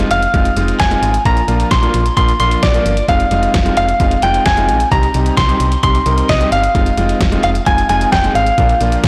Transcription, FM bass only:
0.11 0.27 F1 medium
0.34 0.50 F1 medium
0.57 0.73 F1 medium
0.80 0.96 F1 loud
1.02 1.18 G#1 medium
1.25 1.41 A#1 loud
1.48 1.64 A#1 loud
1.71 1.87 A#1 loud
1.94 2.10 A#1 medium
2.17 2.33 A#1 loud
2.40 2.56 A#1 medium
2.63 2.79 A#1 loud
2.86 3.02 G1 medium
3.09 3.25 F1 loud
3.31 3.47 F1 loud
3.54 3.70 F1 loud
3.77 3.93 F1 medium
4.00 4.16 F1 loud
4.23 4.39 F1 loud
4.46 4.70 F1 loud
4.69 4.85 A#1 medium
4.92 5.08 C2 loud
5.15 5.31 C2 loud
5.37 5.53 C2 loud
5.60 5.76 C2 medium
5.83 5.99 C2 loud
6.06 6.22 C2 medium
6.29 6.45 C2 loud
6.52 6.68 G1 medium
6.75 6.91 F1 loud
6.98 7.14 F1 medium
7.21 7.37 F1 loud
7.44 7.60 F1 medium
7.67 7.83 F1 loud
7.89 8.05 F1 medium
8.13 8.28 F1 loud
8.35 8.51 G#1 loud
8.58 8.74 A#1 loud
8.81 8.97 A#1 medium
9.04 9.08 A#1 loud

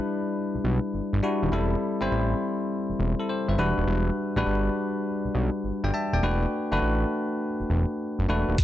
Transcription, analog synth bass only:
0.55 0.59 B1 medium
0.64 0.80 B1 medium
0.94 1.02 G1 medium
1.13 1.21 G1 loud
1.43 1.50 D#1 medium
1.53 1.76 E1 loud
2.01 2.09 G1 medium
2.12 2.35 A1 medium
2.90 2.94 E1 medium
2.99 3.15 E1 medium
3.48 3.56 G1 medium
3.58 3.74 E1 loud
3.78 3.86 D#1 medium
3.87 4.11 E1 loud
4.36 4.44 A1 medium
4.46 4.70 G1 medium
5.25 5.29 B1 soft
5.35 5.50 B1 medium
5.64 5.72 G1 medium
5.84 5.92 G1 medium
6.13 6.21 D#1 medium
6.23 6.46 E1 loud
6.72 6.80 F#1 medium
6.82 7.05 A1 medium
7.60 7.64 E1 soft
7.70 7.86 E1 medium
8.19 8.27 F#1 loud
8.29 8.44 E1 medium
8.49 8.56 D#1 medium
8.58 8.63 E1 loud

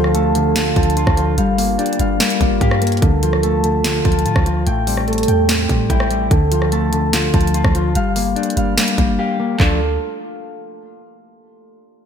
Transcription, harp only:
0.00 0.35 A3 medium
0.00 2.53 C4 medium
0.00 0.55 F4 medium
0.00 0.70 A4 medium
0.00 0.88 G5 loud
0.15 0.76 A5 medium
0.35 1.64 A3 medium
0.56 1.17 F4 loud
0.76 1.64 A5 loud
1.17 3.22 F4 medium
1.38 1.99 F5 loud
1.58 2.20 A#3 medium
1.79 4.14 G4 medium
1.99 2.61 F5 medium
2.20 2.81 A#3 loud
2.61 4.28 F5 loud
2.82 3.08 A#3 medium
3.02 3.64 A3 medium
3.23 3.84 F4 medium
3.43 4.04 A5 medium
3.64 6.31 A3 medium
3.84 4.46 F4 loud
4.05 5.50 A5 medium
4.46 6.51 F4 medium
4.67 5.28 G5 loud
4.87 5.48 C4 medium
5.08 7.27 A4 medium
5.28 5.89 G5 medium
5.49 6.10 C4 loud
5.90 7.45 G5 loud
6.11 9.11 C4 medium
6.31 6.92 A3 medium
6.52 7.13 F4 medium
6.72 7.33 A5 medium
6.93 8.22 A3 medium
7.13 7.74 F4 loud
7.34 8.22 A5 medium
7.75 9.62 F4 medium
7.95 8.56 F5 loud
8.16 8.76 A#3 medium
8.36 9.60 G4 medium
8.57 9.18 F5 medium
8.78 9.38 A#3 loud
9.19 9.60 F5 loud
9.39 9.60 A#3 medium
9.57 9.79 A3 medium
9.57 9.79 D4 medium
9.62 9.79 F4 medium

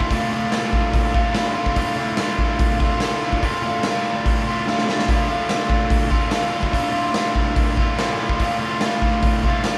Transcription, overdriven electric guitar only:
0.00 0.11 D3 medium
0.00 0.11 A3 medium
0.00 0.13 F4 medium
0.09 1.34 D2 medium
0.09 0.50 A2 loud
0.09 0.34 D3 loud
0.09 0.32 A3 loud
0.13 0.30 F4 medium
0.31 0.52 D3 medium
0.31 0.53 A3 medium
0.31 0.54 F4 medium
0.51 1.33 A2 medium
0.51 1.16 D3 medium
0.51 1.15 A3 medium
0.51 1.13 F4 medium
1.14 1.35 D3 medium
1.14 1.36 A3 medium
1.14 1.37 F4 medium
1.34 1.74 D2 medium
1.34 1.75 A2 medium
1.34 1.57 D3 loud
1.34 1.55 A3 loud
1.34 1.53 F4 medium
1.54 1.77 A3 medium
1.54 1.78 F4 medium
1.58 1.77 D3 medium
1.75 2.99 D2 medium
1.75 2.18 A2 loud
1.75 1.99 D3 medium
1.75 1.98 A3 loud
1.75 1.97 F4 loud
1.97 2.20 D3 medium
1.97 2.21 A3 medium
1.97 2.22 F4 medium
2.19 3.00 A2 medium
2.19 2.83 D3 medium
2.19 2.82 A3 medium
2.19 2.80 F4 medium
2.81 3.02 D3 medium
2.81 3.03 A3 medium
2.81 3.03 F4 medium
3.00 3.41 D2 medium
3.00 3.41 A2 medium
3.00 3.25 D3 loud
3.00 3.24 A3 medium
3.00 3.21 F4 medium
3.21 3.44 A3 medium
3.21 3.45 F4 medium
3.26 3.44 D3 medium
3.41 4.65 D2 loud
3.41 3.83 A2 medium
3.41 3.66 D3 loud
3.41 3.64 A3 loud
3.41 3.62 F4 loud
3.63 3.84 D3 medium
3.63 3.86 A3 medium
3.63 3.87 F4 medium
3.84 4.66 A2 medium
3.84 4.49 D3 medium
3.84 4.48 A3 medium
3.84 4.47 F4 medium
4.47 4.68 D3 soft
4.47 4.68 A3 medium
4.47 4.69 F4 medium
4.66 5.07 D2 medium
4.66 5.08 A2 medium
4.66 4.91 D3 medium
4.66 4.89 A3 loud
4.66 4.87 F4 medium
4.88 5.09 D3 medium
4.88 5.10 A3 medium
4.88 5.11 F4 medium
5.08 6.29 D2 medium
5.08 5.47 A2 loud
5.08 5.31 D3 loud
5.08 5.30 A3 loud
5.08 5.28 F4 medium
5.28 5.48 D3 medium
5.28 5.49 A3 medium
5.28 5.50 F4 medium
5.49 6.28 A2 medium
5.49 6.13 D3 medium
5.49 6.11 A3 medium
5.49 6.10 F4 medium
6.10 6.31 D3 soft
6.10 6.30 A3 medium
6.10 6.32 F4 medium
6.29 6.71 D2 medium
6.29 6.72 A2 medium
6.29 6.53 D3 medium
6.29 6.52 A3 medium
6.29 6.50 F4 loud
6.51 6.74 D3 medium
6.51 6.73 A3 medium
6.51 6.75 F4 medium
6.72 7.96 D2 medium
6.72 7.11 A2 medium
6.72 6.95 D3 loud
6.72 6.93 A3 loud
6.72 6.92 F4 loud
6.92 7.13 D3 medium
6.92 7.14 A3 medium
6.92 7.16 F4 medium
7.13 7.97 A2 medium
7.13 7.80 D3 medium
7.13 7.78 A3 medium
7.13 7.76 F4 medium
7.76 7.99 A3 medium
7.76 8.00 F4 medium
7.80 7.98 D3 medium
7.97 8.39 D2 medium
7.97 8.39 A2 loud
7.97 8.22 D3 loud
7.97 8.20 A3 loud
7.97 8.18 F4 medium
8.18 8.41 D3 medium
8.18 8.41 A3 medium
8.18 8.42 F4 medium
8.39 9.63 D2 medium
8.39 8.81 A2 medium
8.39 8.63 D3 loud
8.39 8.61 A3 loud
8.39 8.60 F4 loud
8.60 8.83 D3 medium
8.60 8.84 A3 medium
8.60 8.85 F4 medium
8.82 9.63 A2 medium
8.82 9.46 D3 medium
8.82 9.46 A3 medium
8.82 9.43 F4 medium
9.43 9.65 D3 medium
9.43 9.66 A3 medium
9.43 9.67 F4 medium
9.64 9.78 D2 medium
9.64 9.78 A2 medium
9.64 9.78 D3 medium
9.64 9.78 A3 loud
9.68 9.78 F4 loud

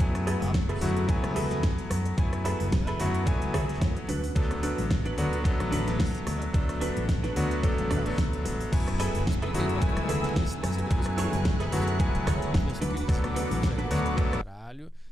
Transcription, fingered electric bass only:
0.00 0.34 F#2 medium
0.42 0.75 F#1 medium
0.82 1.16 F#2 medium
1.24 1.63 C#2 medium
1.63 1.73 F#2 medium
1.91 2.10 F#2 medium
2.18 2.52 F#2 medium
2.61 2.93 F#1 medium
3.00 3.34 F#2 medium
3.42 3.82 C#2 medium
3.82 3.92 F#2 medium
4.09 4.28 D2 medium
4.36 4.70 D2 medium
4.79 5.11 A1 medium
5.18 5.52 D2 medium
5.60 6.00 A1 medium
6.00 6.10 D2 medium
6.27 6.46 D2 medium
6.54 6.89 D2 medium
6.97 7.30 A1 loud
7.37 7.71 D2 medium
7.79 8.12 A1 medium
8.18 8.46 D2 medium
8.46 8.64 A1 medium
8.73 9.07 F#2 medium
9.15 9.48 F#1 medium
9.55 9.89 F#2 medium
9.97 10.38 C#2 medium
10.36 10.46 F#2 medium
10.64 10.83 F#2 medium
10.91 11.25 F#2 medium
11.33 11.66 F#1 loud
11.73 12.07 F#2 medium
12.15 12.54 C#2 medium
12.54 12.64 F#2 medium
12.82 13.01 D2 medium
13.09 13.43 D2 medium
13.51 13.84 A1 medium
13.91 14.25 D2 medium
14.33 14.41 A1 medium

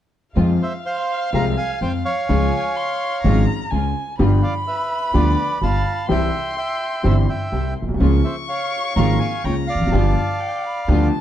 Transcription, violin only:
0.36 2.25 F5 medium
2.28 2.78 G#5 medium
2.76 3.22 C6 medium
3.23 3.72 A#5 medium
3.71 4.18 G#5 medium
4.19 6.05 B5 loud
6.08 7.72 C6 medium
8.00 9.46 C#6 medium
9.45 9.94 A#5 medium
9.92 10.42 A5 medium
10.40 10.66 G5 medium
10.64 10.89 B5 medium
10.88 11.21 A5 medium

